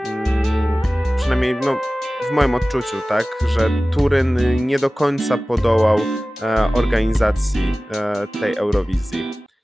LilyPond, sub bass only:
\new Staff \with { instrumentName = "Sub bass" } { \clef bass \time 4/4 \key e \minor \tempo 4 = 76 r16 c,16 d,8 e,16 c,16 c,16 r2 r16 | r16 d,16 e,8 fis,16 e,16 d,16 r4 r16 fis,8 r8 | r16 e,,16 g,,8 b,,16 g,,16 g,,16 r2 r16 | }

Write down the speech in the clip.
Mm, przynajmniej no, w moim odczuciu, tak, że Turyn nie do końca podołał e, organizacji e, tej Eurowizji.